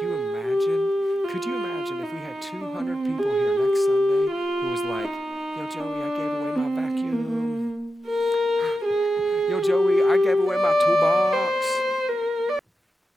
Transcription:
0.00 0.45 G#4 soft
0.45 1.21 G4 soft
1.23 2.00 F4 soft
2.03 2.59 D#4 soft
2.61 2.79 D4 soft
2.79 3.18 C4 soft
3.18 3.56 G#4 medium
3.56 4.31 G4 soft
4.31 5.03 F4 medium
5.04 5.78 D#4 soft
5.80 6.55 D4 medium
6.55 7.11 C4 soft
7.12 7.27 A#3 soft
7.28 7.66 A#3 soft
8.07 8.80 A#4 medium
8.85 9.61 G#4 medium
9.62 10.52 G4 medium
10.50 11.30 D5 medium
11.32 12.10 C5 medium
12.09 12.48 A#4 medium
12.49 12.59 D5 medium

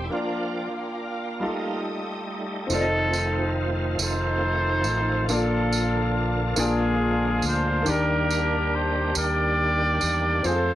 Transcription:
0.00 0.10 D5 medium
0.00 1.38 G5 medium
0.00 1.38 D6 medium
0.04 0.11 E4 soft
0.10 0.69 F3 soft
0.10 1.40 A#3 soft
0.10 1.81 A#3 soft
0.10 1.41 D4 soft
0.10 0.70 D4 soft
0.10 1.40 F4 medium
0.10 1.41 F4 soft
0.10 1.81 F4 medium
0.10 1.40 D5 soft
0.10 1.42 D5 medium
0.10 2.68 F5 medium
1.39 2.70 G3 medium
1.39 2.67 G3 soft
1.39 2.67 D#4 medium
1.39 2.69 F4 medium
1.39 2.70 A4 medium
1.39 2.70 G5 soft
1.39 2.70 A5 medium
1.39 2.70 D#6 medium
1.44 2.68 A3 soft
1.44 2.68 D#4 soft
2.67 3.95 F1 loud
2.67 5.23 C4 medium
2.67 5.24 D#4 medium
2.67 5.25 F4 medium
2.67 tambourine soft
2.72 5.27 D#3 medium
2.72 7.85 F3 medium
2.72 5.27 A3 medium
2.72 5.27 C4 medium
2.72 3.97 C4 medium
2.72 3.98 D#4 medium
2.72 7.84 F4 medium
2.72 5.26 A4 medium
2.72 3.54 A4 loud
2.72 2.78 D5 medium
2.81 5.30 D#5 medium
3.13 tambourine medium
3.99 4.86 F1 medium
3.99 5.26 D#4 medium
3.99 5.26 A4 medium
3.99 5.26 C5 loud
3.99 tambourine medium
4.84 5.26 A1 medium
4.84 tambourine soft
5.27 6.54 A#1 loud
5.27 6.55 A#2 medium
5.27 7.84 D3 medium
5.27 6.55 A#3 medium
5.27 6.57 A#3 medium
5.27 6.56 D4 medium
5.27 6.56 F4 medium
5.27 6.56 A4 medium
5.27 6.59 A4 medium
5.27 6.16 A4 medium
5.27 tambourine medium
5.32 6.55 D4 medium
5.32 6.56 F4 medium
5.32 6.58 D5 medium
5.73 tambourine medium
6.56 7.40 A#1 loud
6.56 7.83 A#2 medium
6.56 7.86 G#3 medium
6.56 7.81 A#3 medium
6.56 7.85 A#3 medium
6.56 7.83 D4 medium
6.56 7.87 F4 medium
6.56 7.87 G#4 medium
6.56 7.87 D5 medium
6.56 tambourine medium
6.60 7.84 D4 medium
6.60 7.84 F4 medium
6.60 7.42 G#4 medium
7.42 7.83 D2 medium
7.42 tambourine medium
7.47 7.89 C5 loud
7.83 9.11 D#3 medium
7.83 10.42 D#3 medium
7.83 10.39 A#3 medium
7.83 10.42 A#3 medium
7.83 10.40 D4 medium
7.83 10.42 D4 medium
7.83 10.42 G4 medium
7.83 tambourine medium
7.87 9.12 D#2 loud
7.87 10.43 G3 medium
7.87 9.13 D4 medium
7.87 10.41 G4 medium
7.87 9.13 G4 medium
7.87 8.75 A#4 loud
7.87 10.42 D5 medium
8.30 tambourine medium
8.75 9.17 C5 medium
9.15 9.98 D#2 medium
9.15 10.42 G4 medium
9.15 10.41 A#4 medium
9.15 10.42 D5 loud
9.15 tambourine medium
10.01 10.42 E2 medium
10.01 tambourine medium
10.43 10.75 F2 medium
10.43 10.75 A3 medium
10.43 10.75 C4 medium
10.43 10.75 F4 medium
10.43 10.53 G#4 soft
10.43 10.75 A4 medium
10.43 10.75 C5 loud
10.43 tambourine medium
10.53 10.75 A4 medium

